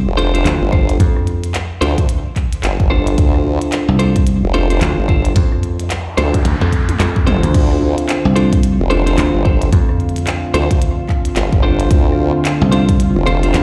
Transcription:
0.07 F1
0.17 D4 F4 A4 C5, closed hi-hat
0.34 D4 F4 A4 C5, closed hi-hat
0.45 D2, clap, closed hi-hat
0.61 G1
0.72 D4 F4 A4 C5, kick
0.89 closed hi-hat
1.00 F2, kick, closed hi-hat
1.16 cross-stick
1.27 closed hi-hat
1.44 closed hi-hat
1.55 clap, closed hi-hat
1.81 D2 D4 F4 A4 C5, closed hi-hat
1.98 kick, closed hi-hat
2.09 closed hi-hat
2.36 kick, clap, closed hi-hat
2.53 closed hi-hat
2.63 G1, clap, closed hi-hat
2.80 G1, kick
2.90 D4 F4 A4 C5
3.07 closed hi-hat
3.18 D2, kick, closed hi-hat
3.34 cross-stick
3.61 closed hi-hat
3.72 clap, closed hi-hat
3.88 C2
3.99 D4 F4 A4 C5, closed hi-hat
4.16 kick, closed hi-hat
4.27 closed hi-hat
4.43 F1
4.54 D4 F4 A4 C5, closed hi-hat
4.70 D4 F4 A4 C5, closed hi-hat
4.81 D2, clap, closed hi-hat
4.98 G1
5.08 D4 F4 A4 C5, kick
5.25 closed hi-hat
5.36 F2, kick, closed hi-hat, noise sweep
5.52 cross-stick
5.63 closed hi-hat
5.80 closed hi-hat
5.91 clap, closed hi-hat
6.17 D2 D4 F4 A4 C5, closed hi-hat
6.34 kick, closed hi-hat
6.45 D2, snare, closed hi-hat
6.61 F2, snare
6.72 kick, closed hi-hat
6.89 closed hi-hat, mid tom
7.00 F2, snare, clap, closed hi-hat
7.16 kick
7.27 G1 D4 F4 A4 C5, kick, closed hi-hat, mid tom
7.43 D2, closed hi-hat
7.54 D2 D3 A3 C4 F4, kick, closed hi-hat, crash
7.71 cross-stick
7.98 closed hi-hat
8.09 clap, closed hi-hat
8.25 C2
8.36 D4 F4 A4 C5, closed hi-hat
8.53 kick, closed hi-hat
8.63 closed hi-hat
8.80 F1
8.90 D4 F4 A4 C5, closed hi-hat
9.06 D4 F4 A4 C5, closed hi-hat
9.18 D2, clap, closed hi-hat
9.34 G1
9.45 D4 F4 A4 C5, kick
9.62 closed hi-hat
9.73 F2, kick, closed hi-hat
9.89 cross-stick
10.00 closed hi-hat
10.09 closed hi-hat
10.16 closed hi-hat
10.18 closed hi-hat
10.27 clap, closed hi-hat
10.54 D2 D4 F4 A4 C5, closed hi-hat
10.71 kick, closed hi-hat
10.82 closed hi-hat
11.09 kick, clap
11.25 closed hi-hat
11.36 G1, clap, closed hi-hat
11.52 G1, kick
11.63 D4 F4 A4 C5
11.80 closed hi-hat
11.91 D2, kick, closed hi-hat
12.12 cross-stick
12.45 clap, closed hi-hat
12.61 C2
12.72 D4 F4 A4 C5, closed hi-hat
12.89 kick, closed hi-hat
13.00 closed hi-hat
13.16 F1
13.26 D4 F4 A4 C5, closed hi-hat
13.43 D4 F4 A4 C5, closed hi-hat
13.54 D2, clap, closed hi-hat

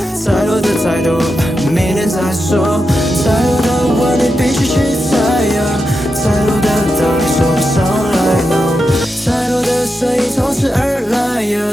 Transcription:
0.31 F2 D#3 C4 D#4 F4 G#4 D#5, high bongo
0.49 cabasa
0.72 C4 D#4 F4, high bongo
0.77 G#4 D#5
0.87 cabasa
1.03 cabasa
1.30 high bongo, cabasa
1.42 cabasa
1.58 cabasa
1.67 high bongo
1.85 cabasa
1.97 cabasa
2.13 cabasa
2.22 high bongo
2.40 cabasa
2.49 C4 D#4 F4 G#4 D#5, cabasa
2.65 high bongo, cabasa
2.90 C4 D#4 F4
2.94 G#4 D#5, cabasa
3.06 cabasa
3.20 high bongo, cabasa
3.49 cabasa
3.59 high bongo, cabasa
3.76 cabasa
3.84 C4 D#4 F4
3.89 G#4 D5
4.03 cabasa
4.14 high bongo, cabasa
4.31 cabasa
4.57 high bongo, cabasa
4.67 D#2 C#3 C#4 D#4 G4 A#4 D#5, cabasa
4.85 cabasa
5.08 C#4 D#4 G4, high bongo, cabasa
5.13 A#4 D#5
5.24 cabasa
5.40 cabasa
5.51 high bongo
5.67 cabasa
5.79 cabasa
5.95 cabasa
6.06 high bongo
6.22 cabasa
6.34 cabasa
6.48 high bongo, cabasa
6.76 cabasa
6.86 C#4 D#4 G4 A#4 D#5, cabasa
7.02 high bongo, cabasa
7.27 C#4 D#4 G4, cabasa
7.32 A#4 D#5
7.41 high bongo, cabasa
7.58 cabasa
7.85 cabasa
7.96 high bongo, cabasa
8.13 cabasa
8.20 C#4 D#4 G4
8.25 A#4 C#5
8.39 high bongo, cabasa
8.51 G4, cabasa
8.68 cabasa
8.79 A#4
8.94 high bongo, cabasa
9.01 A#4

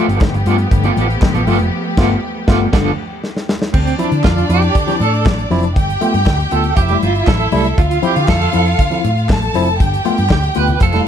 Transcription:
Already playing: F3 A3 B3 G4
0.08 G1 B3 F4 D5, closed hi-hat
0.21 G2 D3, muted clean electric guitar stroke, kick, snare, clap, high conga
0.34 G1, muted clean electric guitar stroke, closed hi-hat
0.46 G2 A3 B3 F4 A4 D5, closed hi-hat
0.58 B3 F4, muted clean electric guitar stroke, closed hi-hat
0.71 G1 G2 D3, muted clean electric guitar stroke, kick, closed hi-hat
0.84 A3 B3 F4 A4 D5, closed hi-hat
0.97 A1 B3 F4 A4 D5, closed hi-hat, muted conga
1.09 muted clean electric guitar stroke, closed hi-hat
1.22 G2 D3, muted clean electric guitar stroke, kick, snare, clap, high conga
1.34 A1 B3 F4 A4 D5, closed hi-hat
1.46 G1 A3 B3 F4 A4 D5, open hi-hat, high conga
1.59 F1 B3 F4, muted clean electric guitar stroke, closed hi-hat
1.97 G1 A3 B3 F4 A4 D5, kick, snare, crash
2.47 G1 A3 B3 F4 A4 D5, kick, snare
2.73 G1 G2 D3 B3 F4 A4 D5, kick, snare, crash
3.24 snare
3.37 snare
3.49 snare
3.62 snare
3.74 D2 D3 C4 D4 D5, kick, crash
3.87 closed hi-hat
3.98 F3 C4 D4 E4, closed hi-hat, muted conga
4.11 D3 C4 E4, closed hi-hat
4.24 F2 D3 F4, kick, snare, clap, high conga
4.38 closed hi-hat
4.49 F2 F3 C4 E4 G4, closed hi-hat
4.62 C4 E4, closed hi-hat
4.75 D3, kick, closed hi-hat
4.87 F3 C4 E4, snare, closed hi-hat
5.00 A2 C4 E4 A4, closed hi-hat, muted conga
5.14 closed hi-hat
5.25 A1, kick, snare, clap, high conga
5.38 closed hi-hat
5.50 F1 F3 C4 E4, open hi-hat, high conga
5.63 closed hi-hat
5.76 G1 G2 D3 G4 G5, kick, closed hi-hat, muted conga
5.90 closed hi-hat
6.01 A3 B3 F4, closed hi-hat, muted conga
6.13 G2 B3 F4, closed hi-hat
6.26 D2 G2 D3, kick, snare, clap, high conga
6.40 closed hi-hat
6.51 D2 A3 B3 F4 A4, closed hi-hat
6.64 B3 F4, closed hi-hat
6.77 F1 F3 E4 G4 E5, kick, closed hi-hat
6.88 G3 A3 E4, closed hi-hat
7.02 G1 A3 E4 F4, closed hi-hat, muted conga
7.15 closed hi-hat
7.27 A1 A4, kick, snare, clap, high conga
7.39 closed hi-hat
7.52 C2 G3 A3 E4, open hi-hat, high conga
7.64 closed hi-hat
7.77 D2 D3 F4 F5, kick, closed hi-hat, muted conga
7.91 closed hi-hat
8.02 F3 C4 E4 G4, closed hi-hat, muted conga
8.15 D3 C4 E4, closed hi-hat
8.28 F2 D3 A4, kick, snare, clap, high conga
8.42 closed hi-hat
8.53 F2 F3 C4 E4, closed hi-hat
8.66 C4 E4, closed hi-hat
8.79 D3, kick, closed hi-hat
8.90 F3 C4 E4, closed hi-hat
9.04 A2 C4 E4, closed hi-hat, muted conga
9.17 closed hi-hat
9.29 A1 A4 A5, kick, snare, clap, high conga
9.42 closed hi-hat
9.54 F1 F3 C4 E4, open hi-hat, high conga
9.67 closed hi-hat
9.79 G1 G2 D3 G4 G5, kick, closed hi-hat, muted conga
9.94 closed hi-hat
10.05 A3 B3 F4, closed hi-hat, muted conga
10.18 G2 B3 F4, closed hi-hat
10.30 D2 G2 D3 G4, kick, snare, clap, high conga
10.43 closed hi-hat
10.55 D2 A3 B3 F4 B4, closed hi-hat
10.67 B3 F4, closed hi-hat, low conga
10.80 F1 F3 F4 A4 F5, kick, closed hi-hat
10.92 G3 A3 E4, snare, closed hi-hat

